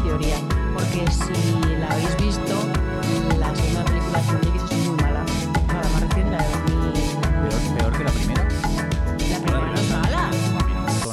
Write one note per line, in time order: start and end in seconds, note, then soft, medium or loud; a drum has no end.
0.00 0.16 E2 medium
0.00 0.47 D3 medium
0.00 0.47 E3 medium
0.00 0.47 G#3 medium
0.00 0.48 B3 medium
0.00 0.15 D4 medium
0.00 0.47 D4 medium
0.00 0.16 E4 medium
0.00 0.48 E4 loud
0.00 0.16 G#4 medium
0.00 0.16 C#5 loud
0.00 0.46 G#5 medium
0.00 0.48 C#6 medium
0.00 0.47 E6 medium
0.08 0.20 B3 medium
0.08 shaker soft
0.22 0.34 E1 medium
0.22 0.34 D4 loud
0.22 open hi-hat loud
0.22 shaker medium
0.36 0.45 D3 medium
0.36 closed hi-hat medium
0.36 shaker medium
0.49 0.72 A1 loud
0.49 2.15 C#3 medium
0.49 2.15 E3 medium
0.49 2.15 F#3 medium
0.49 2.16 A3 medium
0.49 0.78 E4 loud
0.49 2.16 E4 loud
0.49 0.78 F#4 loud
0.49 0.79 A4 loud
0.49 4.95 C#5 medium
0.49 0.79 C#5 loud
0.49 4.95 F#5 medium
0.49 2.73 A5 medium
0.49 7.20 E6 medium
0.49 kick loud
0.49 closed hi-hat medium
0.49 shaker medium
0.65 0.72 E3 loud
0.78 0.90 A2 medium
0.78 0.91 C#4 medium
0.78 open hi-hat loud
0.78 shaker medium
0.93 1.04 A1 soft
0.93 1.05 A3 loud
0.93 closed hi-hat medium
0.93 shaker soft
1.06 1.18 A1 loud
1.06 1.19 C#4 medium
1.06 muted clean electric guitar stroke soft
1.06 kick loud
1.06 snare loud
1.06 closed hi-hat medium
1.06 high woodblock medium
1.06 shaker medium
1.20 1.29 C#3 loud
1.20 1.34 E4 medium
1.20 1.35 F#4 medium
1.20 1.35 A4 medium
1.20 1.35 C#5 medium
1.20 closed hi-hat medium
1.34 1.56 A2 medium
1.34 1.47 E3 loud
1.34 open hi-hat loud
1.34 shaker medium
1.48 1.54 F#3 medium
1.48 muted clean electric guitar stroke soft
1.48 closed hi-hat medium
1.48 shaker soft
1.62 1.85 A1 medium
1.62 1.68 A3 medium
1.62 1.84 E4 medium
1.62 1.84 F#4 medium
1.62 1.84 A4 medium
1.62 1.84 C#5 loud
1.62 kick loud
1.62 closed hi-hat medium
1.62 shaker medium
1.77 1.85 C#4 medium
1.90 2.02 A2 medium
1.90 1.99 C#3 medium
1.90 open hi-hat loud
1.90 high woodblock medium
1.90 shaker medium
2.04 2.16 A1 soft
2.04 2.17 E3 loud
2.04 2.40 E4 medium
2.04 2.40 F#4 medium
2.04 2.40 A4 medium
2.04 2.40 C#5 loud
2.04 closed hi-hat medium
2.04 shaker medium
2.18 2.40 A1 medium
2.18 2.71 C#3 medium
2.18 2.71 E3 medium
2.18 2.71 F#3 medium
2.18 2.72 A3 medium
2.18 2.72 E4 loud
2.18 kick loud
2.18 snare loud
2.18 closed hi-hat medium
2.18 shaker medium
2.33 2.44 A3 loud
2.33 shaker soft
2.47 2.58 A2 medium
2.47 2.59 C#4 loud
2.47 open hi-hat loud
2.47 shaker medium
2.61 2.69 C#3 medium
2.61 closed hi-hat medium
2.61 shaker medium
2.74 2.97 A1 loud
2.74 4.11 C#3 medium
2.74 2.83 C#3 loud
2.74 4.12 E3 medium
2.74 4.12 F#3 medium
2.74 4.12 A3 medium
2.74 3.02 E4 loud
2.74 4.12 E4 medium
2.74 3.03 F#4 loud
2.74 3.03 A4 medium
2.74 3.03 B4 loud
2.74 9.44 B5 medium
2.74 kick loud
2.74 closed hi-hat medium
2.74 shaker medium
2.89 2.97 E3 loud
3.03 3.14 A2 medium
3.03 3.15 C#4 medium
3.03 open hi-hat loud
3.03 shaker medium
3.16 3.28 A1 soft
3.16 3.29 A3 loud
3.16 closed hi-hat medium
3.16 shaker soft
3.30 3.42 A1 medium
3.30 3.43 C#4 medium
3.30 muted clean electric guitar stroke soft
3.30 kick loud
3.30 snare loud
3.30 closed hi-hat medium
3.30 high woodblock medium
3.30 shaker medium
3.44 3.53 C#3 loud
3.44 3.58 E4 medium
3.44 3.59 F#4 medium
3.44 3.59 A4 medium
3.44 3.59 B4 medium
3.44 closed hi-hat medium
3.44 shaker soft
3.58 3.81 A2 medium
3.58 3.71 E3 loud
3.58 kick medium
3.58 open hi-hat loud
3.58 shaker medium
3.72 3.78 F#3 medium
3.72 muted clean electric guitar stroke soft
3.72 closed hi-hat medium
3.72 shaker medium
3.86 3.98 A1 medium
3.86 3.92 A3 medium
3.86 4.07 E4 medium
3.86 4.08 F#4 medium
3.86 4.08 A4 medium
3.86 4.08 E5 medium
3.86 kick loud
3.86 closed hi-hat medium
3.86 shaker medium
4.01 4.09 C#4 medium
4.01 open hi-hat medium
4.14 4.37 A2 medium
4.14 4.23 C#3 medium
4.14 4.23 E3 medium
4.14 4.23 F#3 medium
4.14 4.23 A3 medium
4.14 4.24 E4 medium
4.14 snare medium
4.14 open hi-hat loud
4.14 high woodblock medium
4.14 shaker medium
4.28 4.41 E3 loud
4.28 4.64 E4 medium
4.28 4.64 F#4 medium
4.28 4.64 A4 medium
4.28 4.64 B4 medium
4.28 closed hi-hat medium
4.28 shaker medium
4.42 4.65 A1 medium
4.42 4.55 F#3 medium
4.42 kick loud
4.42 snare loud
4.42 closed hi-hat medium
4.42 shaker medium
4.58 4.69 A3 loud
4.58 shaker soft
4.71 4.82 A2 medium
4.71 4.83 C#4 loud
4.71 open hi-hat loud
4.71 shaker medium
4.85 4.93 C#3 medium
4.85 closed hi-hat medium
4.85 shaker medium
4.98 5.21 E2 loud
4.98 6.63 D3 medium
4.98 5.07 D3 loud
4.98 6.64 E3 medium
4.98 6.64 G#3 medium
4.98 6.64 B3 medium
4.98 9.44 D4 medium
4.98 5.27 E4 loud
4.98 6.64 E4 loud
4.98 5.27 G#4 loud
4.98 5.27 B4 medium
4.98 5.27 D5 loud
4.98 9.44 G#5 medium
4.98 kick loud
4.98 closed hi-hat medium
4.98 shaker medium
5.14 5.21 E3 loud
5.27 5.38 E1 medium
5.27 5.39 D4 medium
5.27 open hi-hat loud
5.27 shaker medium
5.41 5.53 B3 loud
5.41 closed hi-hat medium
5.41 shaker medium
5.54 5.66 E2 loud
5.54 5.67 D4 medium
5.54 muted clean electric guitar stroke soft
5.54 kick loud
5.54 snare loud
5.54 closed hi-hat medium
5.54 high woodblock medium
5.54 shaker medium
5.69 5.77 D3 loud
5.69 5.83 E4 medium
5.69 5.83 G#4 medium
5.69 5.83 B4 medium
5.69 5.83 D5 medium
5.69 closed hi-hat medium
5.83 6.05 E1 medium
5.83 5.95 E3 loud
5.83 open hi-hat loud
5.83 shaker medium
5.97 6.02 G#3 medium
5.97 muted clean electric guitar stroke soft
5.97 closed hi-hat medium
5.97 shaker soft
6.10 6.33 E2 medium
6.10 6.16 B3 medium
6.10 6.32 E4 medium
6.10 6.32 G#4 medium
6.10 6.32 B4 medium
6.10 6.33 E5 medium
6.10 kick loud
6.10 closed hi-hat medium
6.10 shaker medium
6.26 6.33 D4 medium
6.39 6.50 E1 medium
6.39 6.47 D3 medium
6.39 open hi-hat loud
6.39 high woodblock medium
6.39 shaker medium
6.53 6.65 E2 soft
6.53 6.65 E3 loud
6.53 6.88 E4 medium
6.53 6.88 G#4 medium
6.53 6.88 B4 medium
6.53 6.89 D5 medium
6.53 closed hi-hat medium
6.53 shaker medium
6.67 6.89 E2 medium
6.67 7.20 D3 medium
6.67 7.20 E3 medium
6.67 6.79 G#3 medium
6.67 7.20 G#3 medium
6.67 7.20 B3 medium
6.67 7.20 E4 loud
6.67 kick loud
6.67 snare loud
6.67 closed hi-hat medium
6.67 shaker medium
6.81 6.93 B3 medium
6.81 shaker soft
6.95 7.06 E1 medium
6.95 7.07 D4 loud
6.95 open hi-hat loud
6.95 shaker medium
7.10 7.17 D3 medium
7.10 closed hi-hat medium
7.10 shaker soft
7.22 7.45 E2 loud
7.22 8.60 D3 medium
7.22 7.31 D3 loud
7.22 8.60 E3 medium
7.22 8.60 G#3 medium
7.22 8.60 B3 medium
7.22 7.51 E4 loud
7.22 8.61 E4 medium
7.22 7.51 G#4 loud
7.22 7.51 B4 loud
7.22 7.52 E5 loud
7.22 kick loud
7.22 closed hi-hat medium
7.22 shaker medium
7.38 7.45 E3 loud
7.51 7.62 E1 medium
7.51 7.63 D4 medium
7.51 open hi-hat loud
7.51 shaker medium
7.65 7.77 E2 soft
7.65 7.77 B3 loud
7.65 closed hi-hat medium
7.65 shaker medium
7.79 7.90 E2 loud
7.79 7.92 D4 medium
7.79 muted clean electric guitar stroke soft
7.79 kick loud
7.79 snare loud
7.79 closed hi-hat medium
7.79 high woodblock medium
7.79 shaker medium
7.93 8.01 D3 loud
7.93 8.07 E4 medium
7.93 8.08 G#4 medium
7.93 8.08 B4 medium
7.93 8.08 D5 medium
7.93 closed hi-hat medium
8.07 8.29 E1 medium
8.07 8.19 E3 loud
8.07 kick medium
8.07 open hi-hat loud
8.07 shaker loud
8.21 8.26 G#3 medium
8.21 muted clean electric guitar stroke soft
8.21 closed hi-hat medium
8.21 shaker medium
8.35 8.57 E2 medium
8.35 8.40 B3 medium
8.35 8.56 E4 medium
8.35 8.57 G#4 medium
8.35 8.57 B4 medium
8.35 8.57 D5 medium
8.35 kick loud
8.35 closed hi-hat medium
8.35 shaker medium
8.50 8.58 D4 medium
8.50 open hi-hat medium
8.63 8.74 E1 medium
8.63 9.44 D3 medium
8.63 8.72 D3 medium
8.63 9.44 E3 medium
8.63 9.45 G#3 medium
8.63 9.45 B3 medium
8.63 9.45 E4 loud
8.63 open hi-hat loud
8.63 high woodblock medium
8.63 shaker medium
8.77 8.90 E3 loud
8.77 9.12 E4 medium
8.77 9.13 G#4 medium
8.77 9.13 B4 medium
8.77 9.13 D5 loud
8.77 closed hi-hat medium
8.77 shaker medium
8.92 9.13 E2 medium
8.92 9.04 G#3 medium
8.92 kick loud
8.92 snare loud
8.92 closed hi-hat medium
8.92 shaker medium
9.06 9.18 B3 loud
9.06 shaker medium
9.19 9.30 E1 medium
9.19 9.32 D4 loud
9.19 open hi-hat loud
9.19 shaker medium
9.34 9.42 D3 medium
9.34 closed hi-hat medium
9.34 shaker medium
9.47 9.69 A1 loud
9.47 11.04 C#3 medium
9.47 9.56 C#3 loud
9.47 11.04 E3 medium
9.47 11.04 F#3 medium
9.47 11.04 A3 medium
9.47 9.75 E4 loud
9.47 11.04 E4 loud
9.47 9.76 F#4 loud
9.47 9.76 A4 loud
9.47 11.04 C#5 medium
9.47 9.76 C#5 loud
9.47 11.04 F#5 medium
9.47 11.04 A5 medium
9.47 11.04 E6 medium
9.47 kick loud
9.47 closed hi-hat medium
9.47 shaker medium
9.62 9.70 E3 medium
9.76 9.87 A2 medium
9.76 9.88 C#4 medium
9.76 open hi-hat loud
9.76 shaker medium
9.90 10.01 A1 soft
9.90 10.02 A3 loud
9.90 closed hi-hat medium
9.90 shaker soft
10.03 10.15 A1 loud
10.03 10.16 C#4 medium
10.03 muted clean electric guitar stroke soft
10.03 kick loud
10.03 snare loud
10.03 closed hi-hat medium
10.03 high woodblock medium
10.03 shaker medium
10.17 10.26 C#3 loud
10.17 10.31 E4 medium
10.17 10.32 F#4 medium
10.17 10.32 A4 medium
10.17 10.32 C#5 medium
10.17 closed hi-hat medium
10.32 10.53 A2 medium
10.32 10.44 E3 loud
10.32 open hi-hat loud
10.32 shaker medium
10.45 10.51 F#3 medium
10.45 muted clean electric guitar stroke soft
10.45 closed hi-hat medium
10.45 shaker medium
10.59 10.81 A1 medium
10.59 10.65 A3 medium
10.59 10.81 E4 medium
10.59 10.81 F#4 medium
10.59 10.81 A4 medium
10.59 10.81 C#5 loud
10.59 kick loud
10.59 closed hi-hat medium
10.59 shaker medium
10.74 10.82 C#4 medium
10.88 10.99 A2 medium
10.88 10.96 C#3 medium
10.88 open hi-hat loud
10.88 high woodblock medium
10.88 shaker loud
11.01 11.04 E4 medium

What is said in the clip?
teoría. Porque si la habéis visto, la segunda película de Expediente X es muy mala. O sea, la más reciente, la de 2000. pues, ¿Peor, no. peor que la primera? La primera la no es mala. A mí no me gustó